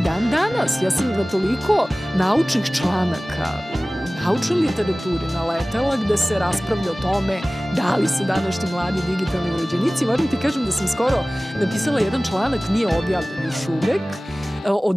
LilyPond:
<<
  \new Staff \with { instrumentName = "Lead electric guitar" } { \time 6/8 \key d \minor \tempo 4. = 65 f''4 g''8 f''4. | d''4. d''4 f''8 | g''4 e''8 e''4. | d''4. d''4 e''8 |
f''4 g''8 f''4. | d''4. e''4 f''8 | g''4. e''4. | a''4 r2 | }
  \new Staff \with { instrumentName = "Clean electric guitar" } { \time 6/8 \key d \minor <f a d'>8 a8 <f a>8 <f a d'>8 <f a>8 r8 | <f a d'>8 <f a>8 <f a>8 <f a d'>8 <f a>8 r8 | <e c' d'>8 <e c'>8 <e c'>8 <e c' d'>8 <e c'>8 r8 | <bes d' g'>8 <bes d'>8 <bes d'>8 <bes d' g'>8 <bes d'>8 r8 |
<f a d'>8 <f a>8 <f a>8 <f a d'>8 <f a>8 r8 | <f a d'>8 <f a>8 <f a>8 <f a d'>8 <f a>8 r8 | <e c' d'>8 <e c'>8 <e c'>8 <e c' d'>8 <e c'>8 r8 | <a d' g'>8 <a d'>8 <a d'>8 <a d' g'>8 <a d'>8 r8 | }
  \new Staff \with { instrumentName = "Distorted electric guitar" } { \time 6/8 \key d \minor d8 a8 d8 a8 f'8 d'8 | d8 a8 d8 a8 f'8 d'8 | c8 e8 e8 g8 e'8 d'8 | g,8 d8 d8 g8 d'8 bes8 |
d8 a8 d8 a8 f'8 d'8 | d8 a8 d8 a8 f'8 d'8 | c8 e8 e8 g8 e'8 d'8 | d8 g8 g8 d'8 a'8 g'8 | }
  \new Staff \with { instrumentName = "Picked electric bass" } { \clef bass \time 6/8 \key d \minor d,8 r16 c8. f,8 r16 d,8 r16 | d,8 r16 c8. f,8 r16 d,8 r16 | c,8 r16 a,8. e,8 r16 c,8 r16 | g,,8 r16 e,8. bes,,8 r16 c,8 r16 |
d,8 r16 c8. f,8 r16 d,8 r16 | d,8 r16 c8. f,8 r16 d,8 r16 | c,8 r16 a,8. e,8 r16 a,,8 r16 | d,8 r16 c8. g,8 r16 d,8 r16 | }
  \new DrumStaff \with { instrumentName = "Drums" } \drummode { \time 6/8 <cymc bd>8 hh8 hh8 <hh sn>8 hh8 hh8 | <hh bd>8 hh8 hh8 <hh sn>8 hh8 hh8 | <hh bd>8 hh8 hh8 <hh sn>8 hh8 hh8 | <hh bd>8 hh8 hh8 <hh sn>8 hh8 hh8 |
<hh bd>8 hh8 hh8 <hh sn>8 hh8 hh8 | <hh bd>8 hh8 hh8 <hh sn>8 hh8 hh8 | <hh bd>8 hh8 hh8 <hh sn>8 hh8 hh8 | <hh bd>8 hh8 hh8 <hh sn>8 hh8 hh8 | }
>>